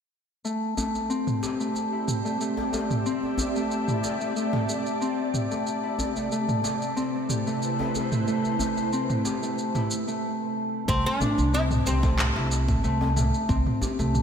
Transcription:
0.45 A3 C4, shaker
0.69 G4
0.77 A3, djembe bass, shaker
0.95 djembe tone, shaker
1.10 C4, shaker
1.27 mid tom, shaker
1.35 D5
1.43 G4, djembe slap, shaker
1.60 A3, shaker
1.75 djembe slap, shaker
1.92 E4
2.08 mid tom, shaker
2.25 A3, shaker
2.30 E5
2.41 A3, shaker
2.57 djembe slap, djembe tone
2.73 A3, djembe tone, shaker
2.90 mid tom, shaker
3.06 C4, shaker
3.23 djembe tone
3.38 G4, djembe bass, shaker
3.56 A3, djembe tone, shaker
3.71 shaker
3.88 E4, mid tom, shaker
4.04 djembe slap, shaker
4.21 A3, shaker
4.36 A3, shaker
4.53 mid tom, djembe slap
4.69 A3, shaker
4.86 shaker
5.01 C4, shaker
5.34 G4, mid tom, shaker
5.51 A3, djembe slap, shaker
5.66 C3, shaker
5.74 A3
5.84 E4
5.99 djembe bass, shaker
6.16 A3, djembe tone, shaker
6.32 A3, shaker
6.49 mid tom, shaker
6.62 A3 E4, djembe slap, shaker
6.82 shaker
6.88 B4
6.96 C4, djembe slap, shaker
7.23 C5
7.29 G4, mid tom, shaker
7.47 A3, shaker
7.62 shaker
7.79 E4, djembe slap, djembe tone
7.95 djembe tone, shaker
8.12 A3, mid tom, shaker
8.27 A3, shaker
8.45 djembe tone, shaker
8.59 A3, djembe bass, shaker
8.77 djembe tone, shaker
8.93 C4, shaker
9.10 mid tom, shaker
9.25 G4, djembe slap, shaker
9.43 A3, shaker
9.58 shaker
9.75 E4, mid tom, djembe slap, shaker
9.91 shaker
10.08 A3, shaker
10.88 C2 A3 C4, kick, shaker
11.06 D4
11.21 A3, mid tom, djembe bass, shaker
11.38 C2, djembe tone, shaker
11.53 C4 E4, shaker
11.71 mid tom, shaker
11.86 C2 C4 G4, shaker
12.03 A3, kick, djembe slap, shaker
12.19 clap, mid tom, shaker
12.36 C2 E4, djembe slap
12.52 shaker
12.68 A3, kick, mid tom, djembe slap, shaker
12.84 C2 A3, shaker
13.01 djembe tone
13.16 A3, mid tom, djembe tone, shaker
13.34 shaker
13.49 C2 C4, kick, shaker
13.66 mid tom, djembe tone
13.81 G4, djembe bass, shaker
13.99 C2 A3, djembe tone, shaker
14.15 mid tom, shaker

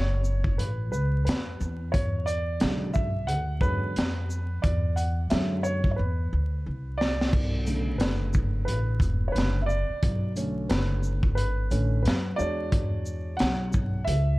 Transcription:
Already playing: F#1 C#5
0.24 shaker
0.44 kick
0.58 A1 B4, closed hi-hat
0.92 C#2 B4, shaker
1.25 F2 B4, snare, closed hi-hat
1.60 E2, shaker
1.92 C#5, kick, closed hi-hat
2.26 D5, closed hi-hat, shaker
2.60 B1 C#3 D3 F#3 G#3, snare, closed hi-hat
2.93 E5, kick, shaker
3.27 D2 F#5, closed hi-hat
3.61 E2 D3 F#3 G#3 C#4 B4, kick, shaker
3.96 F2, snare, closed hi-hat
4.30 shaker
4.62 E2 D5, kick, closed hi-hat
4.96 F#5, closed hi-hat, shaker
5.30 F#2 D3 F#3 G#3 C#4 E5, snare, closed hi-hat
5.63 C#5, shaker
5.84 kick
5.92 C#5
5.96 E2 B4
6.33 D2
6.66 C2
6.98 D5, snare
7.21 snare
7.33 B1, kick, crash
7.66 C#3 D3 A3, closed hi-hat, shaker
7.98 F#1 B4, snare, closed hi-hat
8.33 kick, shaker
8.65 A1 B4, closed hi-hat
9.00 E1, kick, closed hi-hat, shaker
9.28 C#5
9.32 F#1 D3 A3 C#4 B4, closed hi-hat
9.38 snare
9.62 E5
9.66 D5, shaker
9.89 muted upright bass stroke
10.03 B1, kick, closed hi-hat
10.36 D3 A3 C#4, closed hi-hat, shaker
10.69 F#1 B4, snare, closed hi-hat
11.03 shaker
11.23 kick
11.35 G#1 B4, closed hi-hat
11.71 A1 D3 A3 C#4, closed hi-hat, shaker
12.03 F#2 B4, closed hi-hat
12.08 snare
12.36 E2 G#3 D4 F#4 C#5 D5, shaker
12.72 kick, closed hi-hat
13.06 shaker
13.37 B1 F#5, snare, closed hi-hat
13.73 kick, shaker
14.04 C#2 E5, closed hi-hat

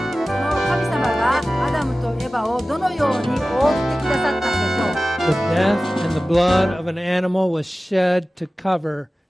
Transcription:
Already playing: A1 D3 A3 C4 D4 F#4 A4 C5 F#5
0.12 C4 E4 F#4 A4 E5, muted upright bass stroke, ride
0.26 G1 G3 B3 D4 F4 G4 B4 D5 G5, kick, ride
0.51 B3 D4 F4 G4 B4 D5 G5, kick, crash
0.64 B1, hi-hat pedal
0.90 D3 F3 A3 G4 D5 F5 A5
1.04 D2, kick, ride
1.18 snare
1.30 C4 A4 D5 F5 C6, snare
1.42 C2 D3 F3 B3 G4 D5 F5 B5, kick, hi-hat pedal, ride
1.68 ride
1.81 B1 A3, kick, ride
2.20 D2, kick, hi-hat pedal, ride
2.45 ride
2.58 E2 D3 G#3 C4 E4, kick, ride
2.98 G#2 G#3 B3 D4 E4 G#4 D5, hi-hat pedal
3.11 snare
3.24 D3 G#3 B3 D4 E4 B4, mid tom
3.36 E2 B3 D4 E4 G4 D5, kick, crash
3.49 C2
3.60 A1 G3 A3 B3 C4 E4 G4 A4 E5, kick, crash
3.75 C2, hi-hat pedal
3.88 snare
4.00 A3 C4 E4 F#4 A4 C5 F#5, snare, ride
4.14 D2, kick, ride
4.40 A3 C4 E4 F#4 A4 C5 F#5
4.53 F#2, kick, hi-hat pedal, ride
4.67 snare
4.78 E3 A3 B3 D4 E4, snare, ride
4.92 E2 E4 G4 A4 C5 G5, kick, ride
5.18 D4 F4 G4 B4 F5, snare
5.31 G2 A3 B3 D4 E4 A4 B4 E5, kick, hi-hat pedal, ride
5.56 D#3 F#3 A#3 C4 D#4 F4 F#4 C5, ride
5.69 G#2
5.83 snare
5.96 snare
6.08 F2, snare, hi-hat pedal
6.34 muted upright bass stroke, kick, crash
6.47 G1 G2 D3 F3 G3 A3 B3 D4 F4 B4 D5 G5, kick, snare, crash

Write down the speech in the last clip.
その神様がアダムとエバをどのように覆ってくださったのでしょ The death and the blood of an animal was shed to cover